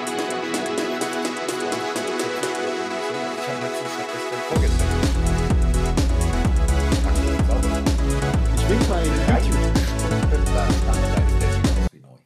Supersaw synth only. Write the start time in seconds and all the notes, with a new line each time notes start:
0.07 B3 E4 F#4 G#4 F#5
0.42 B3 E4 F#4 G#4 E5
0.78 B3 E4 F#4 G#4 E5
1.01 B3 E4 F#4 G#4 F#5
1.25 B3 E4 F#4 G#4 E5
1.48 B3 E4 F#4 G#4 F#5
1.72 B3 E4 F#4 G#4 E5
1.96 B3 E4 F#4 G#4 F#5
2.19 B3 E4 F#4 G#4 E5
2.43 B3 E4 F#4 G#4 F#5
2.67 B3 E4 F#4 G#4 E5
2.90 B3 E4 F#4 G#4 E5
3.14 B3 E4 F#4 G#4 E5
3.37 B3 E4 F#4 G#4 E5
3.61 B3 E4 F#4 G#4 E5
3.85 B3 E4 F#4 G#4 E5
4.08 B3 E4 F#4 G#4 E5
4.32 B3 E4 F#4 G#4 E5
4.56 F#4 G#4
4.79 B3 E4 F#4 G#4 F#5
5.15 B3 E4 F#4 G#4 E5
5.50 B3 E4 F#4 G#4 E5
5.74 B3 E4 F#4 G#4 E5
6.09 B3 E4 F#4 G#4 C#5
6.33 B3 E4 F#4 G#4 F#5
6.45 E4 G#4 E5
6.68 C#4 E4 G#4 B4 F#5
7.04 C#4 E4 G#4 B4 E5
7.39 C#4 E4 G#4 B4 E5
7.63 C#4 E4 G#4 B4 E5
7.98 C#4 E4 G#4 B4 D#5
8.22 C#4 E4 G#4 B4 F#5
8.34 C#4 E4 B4
8.57 C#4 E4 A4 B4 F#5
8.93 C#4 E4 A4 B4 E5
9.28 C#4 B4
9.52 C#4 E4 A4 B4 E5
9.87 C#4 E4 A4 B4 C#5
10.11 C#4 E4 A4 B4 F#5
10.23 F#4 A4 C#5
10.46 F#4 A4 D#5
10.82 F#4 A4 C#5
11.17 F#4 C#5
11.41 F#4 A4 C#5
11.76 F#4 A4 B4